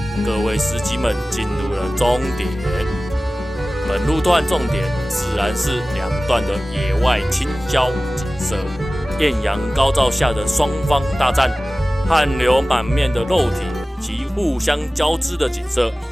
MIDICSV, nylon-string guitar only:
0, 0, Header, 1, 2, 480
1, 0, Start_track
1, 0, Key_signature, 3, "minor"
1, 0, Tempo, 456621
1, 615, Time_signature, 9, 3, 24, 8
1, 14551, End_track
2, 0, Start_track
2, 0, Title_t, "Nylon-string guitar"
2, 0, Program_c, 0, 24
2, 166, Note_on_c, 0, 56, 74
2, 171, Note_on_c, 0, 61, 61
2, 179, Note_on_c, 0, 64, 53
2, 187, Note_on_c, 0, 68, 81
2, 353, Note_off_c, 0, 56, 0
2, 356, Note_off_c, 0, 61, 0
2, 360, Note_off_c, 0, 64, 0
2, 364, Note_off_c, 0, 68, 0
2, 381, Note_on_c, 0, 56, 70
2, 386, Note_on_c, 0, 61, 65
2, 395, Note_on_c, 0, 64, 64
2, 404, Note_on_c, 0, 68, 72
2, 570, Note_off_c, 0, 56, 0
2, 573, Note_off_c, 0, 61, 0
2, 577, Note_off_c, 0, 64, 0
2, 582, Note_off_c, 0, 68, 0
2, 874, Note_on_c, 0, 54, 61
2, 888, Note_on_c, 0, 57, 58
2, 892, Note_on_c, 0, 61, 61
2, 898, Note_on_c, 0, 66, 68
2, 1067, Note_off_c, 0, 54, 0
2, 1074, Note_off_c, 0, 57, 0
2, 1076, Note_off_c, 0, 61, 0
2, 1078, Note_off_c, 0, 66, 0
2, 1371, Note_on_c, 0, 54, 53
2, 1381, Note_on_c, 0, 57, 55
2, 1383, Note_on_c, 0, 61, 52
2, 1390, Note_on_c, 0, 66, 66
2, 1563, Note_off_c, 0, 54, 0
2, 1568, Note_off_c, 0, 57, 0
2, 1568, Note_off_c, 0, 61, 0
2, 1573, Note_off_c, 0, 66, 0
2, 1885, Note_on_c, 0, 54, 64
2, 1889, Note_on_c, 0, 57, 60
2, 1901, Note_on_c, 0, 61, 56
2, 1908, Note_on_c, 0, 66, 75
2, 2067, Note_off_c, 0, 54, 0
2, 2070, Note_off_c, 0, 57, 0
2, 2075, Note_off_c, 0, 61, 0
2, 2079, Note_off_c, 0, 66, 0
2, 2338, Note_on_c, 0, 54, 58
2, 2350, Note_on_c, 0, 57, 52
2, 2358, Note_on_c, 0, 61, 56
2, 2363, Note_on_c, 0, 66, 60
2, 2525, Note_off_c, 0, 54, 0
2, 2531, Note_off_c, 0, 57, 0
2, 2536, Note_off_c, 0, 61, 0
2, 2537, Note_off_c, 0, 66, 0
2, 2563, Note_on_c, 0, 54, 64
2, 2569, Note_on_c, 0, 57, 57
2, 2580, Note_on_c, 0, 61, 58
2, 2585, Note_on_c, 0, 66, 70
2, 2747, Note_off_c, 0, 54, 0
2, 2750, Note_off_c, 0, 57, 0
2, 2756, Note_off_c, 0, 61, 0
2, 2757, Note_off_c, 0, 66, 0
2, 3053, Note_on_c, 0, 54, 64
2, 3057, Note_on_c, 0, 57, 58
2, 3062, Note_on_c, 0, 61, 56
2, 3063, Note_on_c, 0, 66, 65
2, 3240, Note_off_c, 0, 54, 0
2, 3243, Note_off_c, 0, 57, 0
2, 3244, Note_off_c, 0, 61, 0
2, 3245, Note_off_c, 0, 66, 0
2, 3539, Note_on_c, 0, 54, 57
2, 3549, Note_on_c, 0, 57, 57
2, 3556, Note_on_c, 0, 61, 50
2, 3559, Note_on_c, 0, 66, 66
2, 3730, Note_off_c, 0, 54, 0
2, 3735, Note_off_c, 0, 57, 0
2, 3736, Note_off_c, 0, 61, 0
2, 3740, Note_off_c, 0, 66, 0
2, 4021, Note_on_c, 0, 54, 60
2, 4031, Note_on_c, 0, 57, 61
2, 4039, Note_on_c, 0, 61, 63
2, 4043, Note_on_c, 0, 66, 81
2, 4217, Note_off_c, 0, 54, 0
2, 4222, Note_off_c, 0, 57, 0
2, 4226, Note_off_c, 0, 66, 0
2, 4227, Note_off_c, 0, 61, 0
2, 4490, Note_on_c, 0, 54, 60
2, 4497, Note_on_c, 0, 57, 59
2, 4505, Note_on_c, 0, 61, 57
2, 4513, Note_on_c, 0, 66, 64
2, 4682, Note_off_c, 0, 54, 0
2, 4685, Note_off_c, 0, 57, 0
2, 4690, Note_off_c, 0, 61, 0
2, 4692, Note_off_c, 0, 66, 0
2, 4719, Note_on_c, 0, 54, 67
2, 4725, Note_on_c, 0, 57, 58
2, 4733, Note_on_c, 0, 61, 62
2, 4738, Note_on_c, 0, 66, 67
2, 4905, Note_off_c, 0, 54, 0
2, 4907, Note_off_c, 0, 57, 0
2, 4912, Note_off_c, 0, 61, 0
2, 4914, Note_off_c, 0, 66, 0
2, 5201, Note_on_c, 0, 54, 69
2, 5207, Note_on_c, 0, 59, 59
2, 5214, Note_on_c, 0, 62, 59
2, 5218, Note_on_c, 0, 66, 71
2, 5393, Note_off_c, 0, 54, 0
2, 5396, Note_off_c, 0, 59, 0
2, 5400, Note_off_c, 0, 66, 0
2, 5401, Note_off_c, 0, 62, 0
2, 5687, Note_on_c, 0, 54, 64
2, 5694, Note_on_c, 0, 59, 60
2, 5700, Note_on_c, 0, 62, 50
2, 5706, Note_on_c, 0, 66, 65
2, 5882, Note_off_c, 0, 54, 0
2, 5885, Note_off_c, 0, 59, 0
2, 5889, Note_off_c, 0, 62, 0
2, 5892, Note_off_c, 0, 66, 0
2, 6196, Note_on_c, 0, 54, 66
2, 6203, Note_on_c, 0, 59, 64
2, 6206, Note_on_c, 0, 62, 63
2, 6210, Note_on_c, 0, 66, 70
2, 6383, Note_off_c, 0, 54, 0
2, 6384, Note_off_c, 0, 59, 0
2, 6388, Note_off_c, 0, 62, 0
2, 6388, Note_off_c, 0, 66, 0
2, 6664, Note_on_c, 0, 54, 63
2, 6675, Note_on_c, 0, 59, 57
2, 6679, Note_on_c, 0, 62, 64
2, 6687, Note_on_c, 0, 66, 65
2, 6846, Note_off_c, 0, 54, 0
2, 6852, Note_off_c, 0, 59, 0
2, 6853, Note_off_c, 0, 62, 0
2, 6858, Note_off_c, 0, 66, 0
2, 6876, Note_on_c, 0, 54, 62
2, 6885, Note_on_c, 0, 59, 64
2, 6890, Note_on_c, 0, 62, 67
2, 6895, Note_on_c, 0, 66, 76
2, 7061, Note_off_c, 0, 54, 0
2, 7065, Note_off_c, 0, 59, 0
2, 7068, Note_off_c, 0, 62, 0
2, 7070, Note_off_c, 0, 66, 0
2, 7364, Note_on_c, 0, 54, 67
2, 7372, Note_on_c, 0, 59, 55
2, 7380, Note_on_c, 0, 62, 55
2, 7387, Note_on_c, 0, 66, 71
2, 7553, Note_off_c, 0, 54, 0
2, 7556, Note_off_c, 0, 59, 0
2, 7561, Note_off_c, 0, 62, 0
2, 7563, Note_off_c, 0, 66, 0
2, 7856, Note_on_c, 0, 54, 62
2, 7863, Note_on_c, 0, 59, 53
2, 7871, Note_on_c, 0, 62, 53
2, 7877, Note_on_c, 0, 66, 57
2, 8045, Note_off_c, 0, 54, 0
2, 8048, Note_off_c, 0, 59, 0
2, 8052, Note_off_c, 0, 62, 0
2, 8054, Note_off_c, 0, 66, 0
2, 8344, Note_on_c, 0, 54, 60
2, 8353, Note_on_c, 0, 59, 57
2, 8358, Note_on_c, 0, 62, 59
2, 8363, Note_on_c, 0, 66, 78
2, 8534, Note_off_c, 0, 54, 0
2, 8539, Note_off_c, 0, 59, 0
2, 8540, Note_off_c, 0, 62, 0
2, 8544, Note_off_c, 0, 66, 0
2, 8821, Note_on_c, 0, 54, 79
2, 8828, Note_on_c, 0, 59, 62
2, 8836, Note_on_c, 0, 62, 61
2, 8840, Note_on_c, 0, 66, 78
2, 9003, Note_off_c, 0, 54, 0
2, 9006, Note_off_c, 0, 59, 0
2, 9010, Note_off_c, 0, 62, 0
2, 9012, Note_off_c, 0, 66, 0
2, 9049, Note_on_c, 0, 54, 68
2, 9055, Note_on_c, 0, 59, 62
2, 9060, Note_on_c, 0, 62, 70
2, 9067, Note_on_c, 0, 66, 81
2, 9226, Note_off_c, 0, 54, 0
2, 9226, Note_off_c, 0, 59, 0
2, 9231, Note_off_c, 0, 62, 0
2, 9234, Note_off_c, 0, 66, 0
2, 9536, Note_on_c, 0, 54, 65
2, 9541, Note_on_c, 0, 57, 56
2, 9545, Note_on_c, 0, 61, 60
2, 9559, Note_on_c, 0, 66, 68
2, 9718, Note_off_c, 0, 54, 0
2, 9718, Note_off_c, 0, 57, 0
2, 9721, Note_off_c, 0, 61, 0
2, 9728, Note_off_c, 0, 66, 0
2, 10018, Note_on_c, 0, 54, 56
2, 10030, Note_on_c, 0, 57, 55
2, 10037, Note_on_c, 0, 61, 57
2, 10045, Note_on_c, 0, 66, 61
2, 10204, Note_off_c, 0, 54, 0
2, 10210, Note_off_c, 0, 57, 0
2, 10213, Note_off_c, 0, 61, 0
2, 10217, Note_off_c, 0, 66, 0
2, 10505, Note_on_c, 0, 54, 68
2, 10512, Note_on_c, 0, 57, 60
2, 10518, Note_on_c, 0, 61, 53
2, 10525, Note_on_c, 0, 66, 70
2, 10693, Note_off_c, 0, 54, 0
2, 10697, Note_off_c, 0, 57, 0
2, 10700, Note_off_c, 0, 61, 0
2, 10702, Note_off_c, 0, 66, 0
2, 10978, Note_on_c, 0, 54, 57
2, 10982, Note_on_c, 0, 57, 57
2, 10989, Note_on_c, 0, 61, 58
2, 10993, Note_on_c, 0, 66, 62
2, 11159, Note_off_c, 0, 54, 0
2, 11162, Note_off_c, 0, 57, 0
2, 11165, Note_off_c, 0, 61, 0
2, 11167, Note_off_c, 0, 66, 0
2, 11195, Note_on_c, 0, 54, 60
2, 11206, Note_on_c, 0, 57, 56
2, 11214, Note_on_c, 0, 61, 58
2, 11217, Note_on_c, 0, 66, 70
2, 11377, Note_off_c, 0, 54, 0
2, 11383, Note_off_c, 0, 57, 0
2, 11385, Note_off_c, 0, 61, 0
2, 11387, Note_off_c, 0, 66, 0
2, 11677, Note_on_c, 0, 54, 60
2, 11686, Note_on_c, 0, 57, 52
2, 11694, Note_on_c, 0, 61, 56
2, 11696, Note_on_c, 0, 66, 61
2, 11866, Note_off_c, 0, 54, 0
2, 11870, Note_off_c, 0, 57, 0
2, 11874, Note_off_c, 0, 61, 0
2, 11875, Note_off_c, 0, 66, 0
2, 12163, Note_on_c, 0, 54, 60
2, 12169, Note_on_c, 0, 57, 54
2, 12175, Note_on_c, 0, 61, 53
2, 12176, Note_on_c, 0, 66, 63
2, 12354, Note_off_c, 0, 54, 0
2, 12357, Note_off_c, 0, 57, 0
2, 12360, Note_off_c, 0, 61, 0
2, 12360, Note_off_c, 0, 66, 0
2, 12653, Note_on_c, 0, 54, 63
2, 12660, Note_on_c, 0, 57, 53
2, 12668, Note_on_c, 0, 61, 56
2, 12671, Note_on_c, 0, 66, 77
2, 12845, Note_off_c, 0, 54, 0
2, 12848, Note_off_c, 0, 57, 0
2, 12853, Note_off_c, 0, 61, 0
2, 12853, Note_off_c, 0, 66, 0
2, 13127, Note_on_c, 0, 54, 64
2, 13135, Note_on_c, 0, 57, 60
2, 13140, Note_on_c, 0, 61, 54
2, 13145, Note_on_c, 0, 66, 67
2, 13312, Note_off_c, 0, 54, 0
2, 13316, Note_off_c, 0, 57, 0
2, 13318, Note_off_c, 0, 61, 0
2, 13320, Note_off_c, 0, 66, 0
2, 13354, Note_on_c, 0, 54, 64
2, 13362, Note_on_c, 0, 57, 59
2, 13371, Note_on_c, 0, 61, 64
2, 13375, Note_on_c, 0, 66, 67
2, 13533, Note_off_c, 0, 54, 0
2, 13538, Note_off_c, 0, 57, 0
2, 13542, Note_off_c, 0, 61, 0
2, 13544, Note_off_c, 0, 66, 0
2, 13842, Note_on_c, 0, 54, 67
2, 13850, Note_on_c, 0, 59, 62
2, 13858, Note_on_c, 0, 62, 64
2, 13865, Note_on_c, 0, 66, 72
2, 14025, Note_off_c, 0, 54, 0
2, 14029, Note_off_c, 0, 59, 0
2, 14033, Note_off_c, 0, 62, 0
2, 14037, Note_off_c, 0, 66, 0
2, 14321, Note_on_c, 0, 54, 63
2, 14329, Note_on_c, 0, 59, 58
2, 14336, Note_on_c, 0, 62, 57
2, 14342, Note_on_c, 0, 66, 67
2, 14510, Note_off_c, 0, 54, 0
2, 14514, Note_off_c, 0, 59, 0
2, 14516, Note_off_c, 0, 62, 0
2, 14521, Note_off_c, 0, 66, 0
2, 14551, End_track
0, 0, End_of_file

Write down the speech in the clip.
各位司机们进入了终点。本路段重点自然是两段的野外清郊景色，艳阳高照下的双方大战，汗流满面的肉体及互相交织的景色，